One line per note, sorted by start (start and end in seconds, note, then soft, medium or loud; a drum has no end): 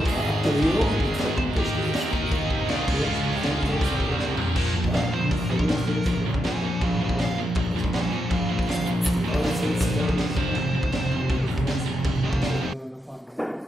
0.05 0.19 G#1 loud
0.05 0.61 G#2 medium
0.05 0.61 D#3 loud
0.05 0.60 G#3 loud
0.05 0.58 G#4 medium
0.05 0.62 G#5 medium
0.05 kick loud
0.05 crash medium
0.24 0.37 G#1 medium
0.43 0.57 G#1 medium
0.43 snare loud
0.43 crash medium
0.61 0.76 G#1 medium
0.61 1.16 G#2 medium
0.61 1.18 D#3 medium
0.61 1.17 G#3 medium
0.61 0.79 G4 medium
0.61 0.81 G5 medium
0.61 kick medium
0.81 0.95 G#2 medium
0.81 1.33 G#4 medium
0.81 1.34 G#5 medium
0.81 kick loud
0.81 crash medium
1.00 1.14 F2 medium
1.00 kick medium
1.17 1.32 G#1 medium
1.17 1.54 G#2 medium
1.17 1.54 D#3 medium
1.17 1.56 G#3 medium
1.17 snare loud
1.17 crash medium
1.37 1.51 F1 medium
1.37 1.42 C5 medium
1.37 1.42 C6 loud
1.37 kick loud
1.55 1.70 D#2 medium
1.55 2.11 D#3 medium
1.55 2.12 A#3 medium
1.55 2.11 D#4 medium
1.55 2.09 G4 medium
1.55 2.15 G5 medium
1.55 kick loud
1.55 crash medium
1.75 1.88 D#2 loud
1.93 2.07 D#2 medium
1.93 snare loud
1.93 crash medium
2.12 2.26 D#2 medium
2.12 2.66 D#3 medium
2.12 2.68 A#3 medium
2.12 2.67 D#4 medium
2.12 2.64 D#4 medium
2.12 2.71 D#5 medium
2.12 kick medium
2.31 2.45 D#3 medium
2.31 kick loud
2.31 crash medium
2.50 2.64 C3 loud
2.50 kick medium
2.68 2.82 C2 loud
2.68 2.86 D#3 medium
2.68 2.87 A#3 medium
2.68 2.87 D#4 medium
2.68 3.04 F4 medium
2.68 3.07 F5 medium
2.68 snare loud
2.68 crash medium
2.86 3.01 C#2 medium
2.86 3.42 C#3 medium
2.86 3.43 G#3 medium
2.86 3.43 C#4 loud
2.86 kick loud
2.86 crash loud
3.06 3.20 C#2 loud
3.06 3.33 F4 medium
3.06 3.36 F5 medium
3.06 crash medium
3.26 3.39 C#2 medium
3.36 3.44 G4 medium
3.36 3.46 G5 loud
3.43 3.58 C#2 medium
3.43 3.79 C#3 medium
3.43 3.81 G#3 medium
3.43 3.82 C#4 medium
3.43 3.62 F4 medium
3.43 3.64 F5 medium
3.43 snare loud
3.43 crash medium
3.62 3.76 C#2 medium
3.62 4.34 G4 medium
3.62 4.16 G5 loud
3.62 kick medium
3.80 3.94 C2 loud
3.80 4.36 C3 medium
3.80 4.37 G3 medium
3.80 4.36 C4 loud
3.80 kick loud
3.80 crash medium
4.00 4.13 A#2 medium
4.00 kick medium
4.16 4.32 C2 medium
4.16 4.35 F5 loud
4.16 snare medium
4.37 4.50 A#1 medium
4.37 4.56 C3 medium
4.37 4.56 G3 medium
4.37 4.55 C4 medium
4.37 floor tom loud
4.56 4.72 A#1 medium
4.56 4.74 A#2 medium
4.56 4.74 F3 medium
4.56 4.74 A#3 medium
4.56 kick loud
4.56 crash loud
4.56 crash medium
4.75 4.91 A#1 medium
4.75 4.92 A#2 medium
4.75 4.92 F3 medium
4.84 kick medium
4.94 5.10 A#1 medium
4.94 5.11 A#2 medium
4.94 5.11 F3 medium
4.94 5.13 F5 loud
4.94 snare loud
4.94 crash medium
5.11 5.28 A#1 medium
5.11 5.30 A#2 medium
5.11 5.30 F3 medium
5.11 5.31 C5 medium
5.31 5.47 A#1 loud
5.31 5.48 A#2 medium
5.31 5.49 F3 medium
5.31 5.49 A#4 medium
5.31 kick loud
5.31 crash medium
5.50 5.66 A#1 medium
5.50 5.67 A#2 medium
5.50 5.67 F3 medium
5.50 6.23 A#4 loud
5.59 kick medium
5.68 5.85 A#1 medium
5.68 5.86 A#2 medium
5.68 5.86 F3 medium
5.68 snare loud
5.68 crash medium
5.86 6.03 A#1 medium
5.86 6.04 A#2 medium
5.86 6.04 F3 medium
6.06 6.22 A#1 medium
6.06 6.23 A#2 medium
6.06 6.23 F3 medium
6.06 kick loud
6.06 crash medium
6.24 6.41 A#1 medium
6.24 6.41 A#2 medium
6.24 6.42 F3 medium
6.34 kick medium
6.43 6.59 A#1 medium
6.43 6.61 A#2 medium
6.43 6.61 F3 medium
6.43 6.63 C5 medium
6.43 snare loud
6.43 crash medium
6.48 6.63 G#5 medium
6.61 6.77 A#1 medium
6.61 6.79 A#2 medium
6.61 6.80 F3 medium
6.61 6.81 C5 medium
6.61 6.81 G#5 medium
6.81 6.98 A#1 loud
6.81 6.98 A#2 medium
6.81 6.98 F3 medium
6.81 6.99 G#4 medium
6.81 7.00 F5 medium
6.81 kick loud
6.81 crash medium
6.99 7.15 A#1 medium
6.99 7.17 A#2 medium
6.99 7.17 F3 loud
7.04 7.19 G#4 medium
7.04 7.20 F5 medium
7.09 kick medium
7.18 7.34 A#1 loud
7.18 7.35 A#2 medium
7.18 7.35 F3 medium
7.18 7.38 F5 loud
7.18 snare loud
7.18 crash medium
7.36 7.53 A#1 medium
7.36 7.54 A#2 medium
7.36 7.55 F3 medium
7.55 7.72 A#1 medium
7.55 7.73 A#2 medium
7.55 7.73 F3 medium
7.55 kick loud
7.55 crash medium
7.75 7.91 A#1 medium
7.75 7.92 A#2 medium
7.75 7.92 F3 loud
7.84 kick medium
7.93 8.09 A#1 medium
7.93 8.10 A#2 medium
7.93 8.11 F3 loud
7.93 8.11 C5 loud
7.93 8.11 G#5 loud
7.93 snare loud
7.93 crash medium
8.12 8.29 A#1 medium
8.12 8.29 A#2 medium
8.12 8.29 F3 medium
8.12 8.29 C5 medium
8.12 8.30 G#5 medium
8.31 8.47 A#1 loud
8.31 8.48 A#2 medium
8.31 8.48 F3 medium
8.31 8.49 G#4 medium
8.31 8.50 F5 medium
8.31 kick loud
8.31 crash medium
8.50 8.66 A#1 medium
8.50 8.66 A#2 medium
8.50 8.66 F3 medium
8.50 8.69 G#4 medium
8.50 8.68 F5 medium
8.59 kick medium
8.67 8.84 A#1 medium
8.67 8.85 A#2 medium
8.67 8.85 F3 medium
8.67 8.87 F5 loud
8.67 snare loud
8.67 crash medium
8.87 9.03 A#1 medium
8.87 9.04 A#2 medium
8.87 9.04 F3 medium
9.06 9.22 A#1 medium
9.06 9.23 A#2 medium
9.06 9.23 F3 medium
9.06 kick loud
9.06 crash medium
9.23 9.40 A#1 medium
9.23 9.41 A#2 medium
9.23 9.41 F3 medium
9.27 9.45 G#4 medium
9.27 9.44 F5 loud
9.34 kick medium
9.42 9.59 A#1 medium
9.42 9.60 A#2 medium
9.42 9.60 F3 medium
9.42 9.62 G#4 medium
9.42 snare loud
9.42 crash medium
9.48 9.64 F5 loud
9.61 9.78 A#1 medium
9.61 9.79 A#2 medium
9.61 9.79 F3 medium
9.61 9.81 G#4 medium
9.65 9.82 C5 medium
9.80 9.97 A#1 medium
9.80 9.97 A#2 medium
9.80 9.97 F3 medium
9.80 10.00 G#4 medium
9.80 kick loud
9.80 crash medium
9.84 10.01 C5 loud
9.98 10.15 A#1 medium
9.98 10.16 A#2 medium
9.98 10.16 F3 medium
9.98 10.18 D4 medium
9.98 10.18 A#4 medium
10.09 kick medium
10.17 10.34 A#1 medium
10.17 10.34 A#2 medium
10.17 10.35 F3 medium
10.17 10.36 D4 medium
10.17 10.37 A#4 medium
10.17 snare loud
10.17 crash medium
10.35 10.53 F1 medium
10.35 10.54 F2 medium
10.35 10.54 C3 medium
10.35 10.54 F3 loud
10.35 11.46 C5 loud
10.35 kick loud
10.54 10.71 F1 loud
10.54 10.72 F2 medium
10.54 10.73 C3 medium
10.54 crash medium
10.73 10.90 F1 medium
10.73 10.91 F2 medium
10.73 10.91 C3 loud
10.83 kick medium
10.92 11.09 F1 medium
10.92 11.10 F2 medium
10.92 11.10 C3 medium
10.92 snare loud
10.92 crash medium
11.10 11.27 F1 medium
11.10 11.28 F2 medium
11.10 11.28 C3 medium
11.29 11.46 F1 loud
11.29 11.47 F2 medium
11.29 11.47 C3 medium
11.29 kick loud
11.29 crash medium
11.48 11.65 F1 medium
11.48 11.66 F2 medium
11.48 11.66 C3 medium
11.58 kick medium
11.67 11.84 F1 medium
11.67 11.84 F2 medium
11.67 11.85 C3 medium
11.67 snare loud
11.67 crash medium
11.86 12.03 F1 medium
11.86 12.03 F2 medium
11.86 12.03 C3 medium
12.04 12.21 F1 medium
12.04 12.22 F2 medium
12.04 12.22 C3 medium
12.04 kick loud
12.04 crash medium
12.23 12.40 F1 medium
12.23 12.41 F2 medium
12.23 12.41 C3 medium
12.23 12.43 A4 medium
12.23 12.43 F5 medium
12.33 kick medium
12.42 12.58 F1 medium
12.42 12.60 F2 medium
12.42 12.60 C3 medium
12.42 12.61 A4 loud
12.42 12.62 F5 loud
12.42 snare loud
12.42 crash medium
12.61 12.74 F1 medium
12.61 12.74 F2 medium
12.61 12.74 C3 medium
12.61 12.74 D#4 medium
12.61 12.74 C5 medium